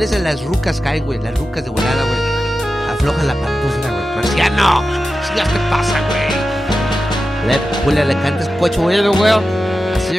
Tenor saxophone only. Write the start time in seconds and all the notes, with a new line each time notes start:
1.82 A#4
2.63 G#4
3.06 A#4
3.47 G#4
3.87 F4
4.28 G#4
4.69 F4
5.11 D#4
5.52 F4
5.93 D#4
6.32 C#4
6.74 D#4
7.14 C#4
7.55 A#3
7.96 C#4
8.36 A#3
8.78 G#3
9.19 F#3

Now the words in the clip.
esas las rucas caen, güey. Las rucas de volada, güey. Aflojan la pantufla, güey. Marciano. ¿Qué ya te pasa, güey? Julia, le cantas cocho, güey, güey. Así,